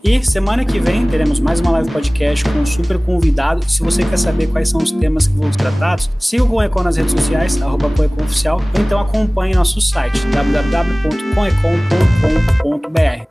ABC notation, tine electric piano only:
X:1
M:4/4
L:1/16
Q:"Swing 16ths" 1/4=76
K:Gdor
V:1 name="Tine electric piano"
z3 [B,CE]4- [B,CE] [B,CE] z6 z | z3 [G,B,F]4- [G,B,F] [G,B,F] z6 z | z3 [CDF]4- [CDF] z8 | z3 [A,CG]4- [A,CG] [A,CG] z6 z |]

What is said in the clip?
E semana que vem teremos mais uma live podcast com um super convidado. Se você quer saber quais são os temas que vão ser tratados, siga o Econ nas redes sociais, arroba Oficial, ou então acompanhe nosso site www.conecon.com.br.